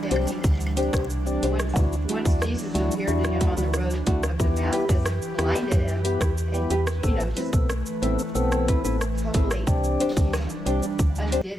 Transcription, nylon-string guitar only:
0.11 0.24 D4 medium
0.11 0.25 G4 medium
0.11 0.25 C5 medium
0.27 muted nylon-string guitar stroke medium
0.76 0.90 D4 medium
0.76 0.91 G4 medium
0.76 0.91 C5 loud
0.93 1.04 D4 medium
0.93 1.04 G4 medium
0.93 1.04 C5 medium
1.42 1.56 D4 loud
1.42 1.57 G4 medium
1.42 1.57 C5 loud
2.08 2.22 A3 medium
2.08 2.22 E4 medium
2.08 2.23 F#4 loud
2.74 2.88 A3 medium
2.74 2.88 E4 medium
2.74 2.89 F#4 loud
2.91 muted nylon-string guitar stroke soft
3.40 3.54 A3 medium
3.40 3.54 E4 medium
3.40 3.55 F#4 medium
3.57 3.68 A3 medium
3.57 3.68 E4 medium
3.57 3.68 F#4 medium
4.06 4.20 A3 medium
4.06 4.20 E4 medium
4.06 4.21 F#4 loud
4.72 4.86 E4 medium
4.72 4.86 G4 medium
4.72 4.87 B4 medium
5.38 5.52 E4 medium
5.38 5.52 G4 medium
5.38 5.52 B4 medium
5.55 muted nylon-string guitar stroke soft
6.04 6.18 E4 medium
6.04 6.18 G4 medium
6.04 6.18 B4 medium
6.21 6.32 E4 soft
6.21 6.32 G4 medium
6.21 6.31 B4 medium
6.70 6.84 E4 medium
6.70 6.84 G4 loud
6.70 6.84 B4 loud
7.36 7.50 C4 medium
7.36 7.50 E4 medium
7.36 7.50 B4 medium
8.02 8.16 C4 medium
8.02 8.16 E4 loud
8.02 8.16 B4 medium
8.19 muted nylon-string guitar stroke soft
8.68 8.82 C4 medium
8.68 8.82 E4 medium
8.68 8.82 B4 medium
8.84 8.96 C4 medium
8.84 8.95 E4 medium
8.84 8.95 B4 medium
9.34 9.47 C4 medium
9.34 9.48 E4 medium
9.34 9.48 B4 medium
10.00 10.13 D4 medium
10.00 10.14 G4 medium
10.00 10.14 C5 loud
10.66 10.79 D4 medium
10.66 10.80 G4 medium
10.66 10.80 C5 medium
10.82 muted nylon-string guitar stroke soft
11.32 11.42 D4 medium
11.32 11.42 G4 medium
11.32 11.42 C5 medium

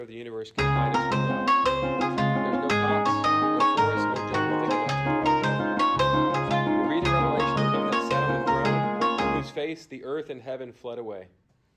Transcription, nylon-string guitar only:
0.58 0.92 C#3 soft
0.75 0.92 C4 soft
0.75 0.93 C#4 soft
0.75 0.92 F4 soft
0.93 1.22 C4 soft
0.93 1.22 C#4 soft
0.93 1.22 F4 soft
1.10 1.45 G#3 soft
1.28 1.44 C4 soft
1.28 1.45 C#4 soft
1.28 1.46 F4 soft
1.46 1.74 C4 soft
1.46 1.75 C#4 soft
1.46 1.75 F4 soft
1.64 1.98 C#3 medium
1.82 1.97 C4 soft
1.82 1.98 C#4 soft
1.82 1.98 F4 medium
1.98 2.27 C4 soft
1.98 2.27 C#4 soft
1.98 2.28 F4 medium
2.16 2.51 G#3 medium
2.35 2.51 C4 soft
2.35 2.52 C#4 soft
2.35 2.52 F4 soft
2.52 2.66 C4 soft
2.52 2.67 C#4 soft
2.52 2.67 F4 medium
2.70 3.05 G#3 medium
2.88 3.05 C#4 soft
2.88 3.05 D#4 soft
2.88 3.06 G#4 medium
3.06 3.35 C#4 soft
3.06 3.35 D#4 soft
3.06 3.35 G#4 medium
3.25 3.59 D#3 medium
3.41 3.57 C#4 soft
3.41 3.57 D#4 soft
3.41 3.58 G#4 medium
3.58 3.73 C#4 soft
3.58 3.73 D#4 soft
3.58 3.73 G#4 soft
3.77 4.12 G#3 medium
3.94 4.11 D#4 soft
3.94 4.12 G#4 soft
3.94 4.12 C5 soft
4.13 4.42 D#4 soft
4.13 4.42 G#4 soft
4.13 4.42 C5 medium
4.32 4.67 D#3 soft
4.49 4.66 D#4 soft
4.49 4.67 G#4 soft
4.49 4.67 C5 soft
4.67 4.82 D#4 soft
4.67 4.82 G#4 soft
4.67 4.82 C5 soft
4.87 5.22 C#3 medium
5.05 5.22 C#4 soft
5.05 5.22 D#4 soft
5.05 5.23 F4 medium
5.23 5.52 C#4 soft
5.23 5.52 D#4 soft
5.23 5.52 F4 soft
5.41 5.76 G#3 medium
5.59 5.75 C#4 soft
5.59 5.75 D#4 soft
5.59 5.75 F4 medium
5.76 6.05 C#4 soft
5.76 6.05 D#4 soft
5.76 6.05 F4 soft
5.95 6.29 C#3 medium
6.12 6.28 C#4 soft
6.12 6.29 D#4 soft
6.12 6.29 F4 medium
6.29 6.58 C#4 soft
6.29 6.59 D#4 soft
6.29 6.59 F4 soft
6.47 6.82 G#3 medium
6.66 6.82 C#4 soft
6.66 6.83 D#4 soft
6.66 6.83 F4 soft
6.83 6.98 C#4 medium
6.83 6.98 D#4 soft
6.83 6.98 F4 soft
7.02 7.37 C#3 medium
7.19 7.35 A#3 soft
7.19 7.36 C#4 soft
7.19 7.36 F4 medium
7.36 7.66 A#3 soft
7.36 7.66 C#4 soft
7.36 7.66 F4 soft
7.55 7.91 G#3 medium
7.73 7.89 A#3 soft
7.73 7.90 C#4 soft
7.73 7.90 F4 soft
7.90 8.20 A#3 soft
7.90 8.21 C#4 soft
7.90 8.21 F4 medium
8.10 8.46 C#3 medium
8.27 8.44 A#3 soft
8.27 8.45 C#4 soft
8.27 8.45 F4 medium
8.45 8.75 A#3 soft
8.45 8.76 C#4 soft
8.45 8.76 F4 soft
8.63 9.00 G#3 medium
8.82 8.98 A#3 soft
8.82 9.00 C#4 soft
8.82 8.99 F4 soft
8.99 9.15 A#3 soft
8.99 9.16 C#4 soft
8.99 9.16 F4 soft
9.17 9.36 C#3 soft
9.17 9.37 G#3 soft
9.17 9.37 A#3 soft
9.17 9.37 C#4 soft
9.17 9.38 F4 medium

